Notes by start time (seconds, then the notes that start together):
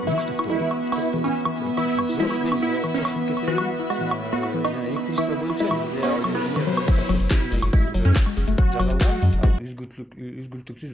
Already playing: B3 C#4 F#4 B4 F#5 C#6
0.07 E3 B3 E4
0.18 E5, high woodblock
0.39 E4, high woodblock
0.50 G#3 E4
0.60 E3
0.71 high woodblock
0.92 B3 E4, high woodblock
1.03 E4
1.13 E3
1.24 E3 C#4, high woodblock
1.45 E3, high woodblock
1.68 B5
1.77 E3 E4, high woodblock
1.99 high woodblock
2.09 E4
2.20 G#3 E4
2.30 E3, high woodblock
2.52 high woodblock
2.62 B3 E4
2.73 E4
2.84 E3, high woodblock
2.94 E3 C#4
3.05 high woodblock
3.16 E3
3.37 high woodblock
3.48 E3 F#4, riser
3.58 high woodblock
3.79 E4
3.90 G#3 F#4, high woodblock
4.01 E3
4.11 high woodblock
4.33 B3 F#4
4.43 E4, high woodblock
4.54 E3
4.65 E3 D#4, high woodblock
4.86 E3
4.96 high woodblock
5.18 E3 E4, high woodblock
5.50 E4, high woodblock
5.60 G#3 E4
5.71 E3, high woodblock
6.03 B3 C#4, high woodblock
6.13 E4
6.24 F#3, high woodblock
6.35 B3 E4
6.56 D#3, high woodblock
6.67 F#3
6.77 high woodblock
6.88 F#3 E4 F#4, kick, closed hi-hat, crash
7.09 F#1 F#3, open hi-hat, high woodblock
7.20 F#1, closed hi-hat
7.30 E4, kick, clap, closed hi-hat
7.52 F#1 G#3, open hi-hat
7.62 F#1, closed hi-hat, high woodblock
7.73 G#3 E4, kick, closed hi-hat
7.94 F#1 F#3, open hi-hat
8.05 F#2 C#4, closed hi-hat
8.16 C#4, kick, clap, closed hi-hat
8.26 G#3, high woodblock
8.37 F#1 G#4, open hi-hat
8.48 F#1 A3, closed hi-hat
8.58 F#3 F#4, kick, closed hi-hat
8.79 F#1 F#3, open hi-hat, high woodblock
8.90 F#1, closed hi-hat
9.01 F#4, kick, clap, closed hi-hat
9.22 F#2 G#3, open hi-hat
9.33 F#1, closed hi-hat
9.43 G#3 F#4, kick, closed hi-hat, high woodblock